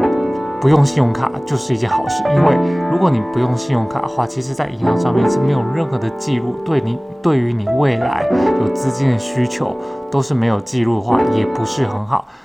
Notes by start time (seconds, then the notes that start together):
Already playing: F#3 B3
0.00 C#4 D4 A4
1.91 A5
2.07 F#5
2.25 D5
2.37 F3 C4
2.41 D4 E4
2.46 A4
4.82 F3 C4 D4 E4
4.87 A4
5.15 G3 A#3
5.19 D4 F4
5.24 A4
7.67 E5
8.01 F5
8.20 D5
8.30 F#3 B3
8.35 C#4 D4
8.39 G4
8.46 A4
11.10 F#3 B3
11.14 C#4 D4
11.18 A4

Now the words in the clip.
不用信用卡就是一件好事，因为如果你不用信用卡的话，其实在银行上面是没有任何的记录，对你对于你未来有资金的需求都是没有记录的话，也不是很好。